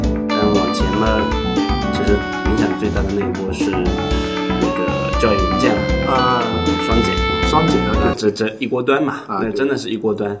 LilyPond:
<<
  \new Staff \with { instrumentName = "Alto saxophone" } { \time 4/4 \key d \major \tempo 4 = 118 r8 d''8 d''8 b'8 b'8 a'8 g'8 fis'8~ | fis'2~ fis'8 r4 a'8~ | a'4 cis''4 d''4 c''4 | b'8 a'2. cis''8 | }
  \new Staff \with { instrumentName = "Tine electric piano" } { \time 4/4 \key d \major <a d' g' b'>4. r2 <a d' g' d''>8 | <fis d' e' c'' cis''>4. r2 <fis d' e' cis''>8 | <fis d' e' cis''>4. r4 <f fis d' e' cis''>4 <f fis c' e' b'>8~ | <f fis c' e' b'>4 r4. <fis c' e' c''>4 <gis d' fis' b' cis''>8 | }
  \new Staff \with { instrumentName = "Clean electric guitar" } { \time 4/4 \key d \major r8 d'16 a16 r16 b16 r16 e'16 r16 e'16 d'16 r8 b16 r16 b16 | r8 cis'16 d'16 r16 cis'16 r16 a16 r16 b16 a16 r8 b16 r16 cis'16 | r8 d'16 e'16 r16 d'16 cis'16 r16 d'16 r8 b16 r16 a16 r16 c'16 | d'16 r16 e'16 r8 d'16 r16 c'16 r8 b16 r16 a16 r8 gis16 | }
  \new Staff \with { instrumentName = "Slap bass" } { \clef bass \time 4/4 \key d \major a,,16 r8 b,,8 r16 cis,8 r16 d,16 r16 b,,16 r16 cis,16 c,16 cis,16 | d,16 r8 d,8 r16 e,8 r16 fis,16 r16 d,16 r16 a,,16 c,16 cis,16 | d,16 r8 b,,8 r16 cis,8 r16 d,16 r16 b,,16 r16 cis,16 d,16 cis,16 | d,16 r8 e,8 r16 fis,8 r16 d,16 r16 a,,16 b,,8 e,8 | }
  \new DrumStaff \with { instrumentName = "Drums" } \drummode { \time 4/4 <hh bd>8 hh8 <hh sn>8 <hho bd>16 sn16 <hh bd>16 sn16 <hh bd>8 <hh sn>16 bd16 hh8 | <hh bd>16 sn16 hh16 bd16 <hh sn>8 hho16 bd16 hh8 hh8 <hh sn>8 <hho bd>8 | <cymc bd>16 sn16 hh8 <hh sn>8 hho8 <hh bd>16 sn16 <hh bd>16 sn16 <hh sn>8 <hh bd>8 | hh16 sn16 hh8 <hh sn>8 <hho bd>16 sn16 <hh bd>8 <hh bd>8 <hh sn>8 <hh bd>8 | }
>>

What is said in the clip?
但往前嘛，其实影响最大的那一波是。那个教育文件了啊，双减，双减啊，那这这一锅端嘛，那真的是一锅端。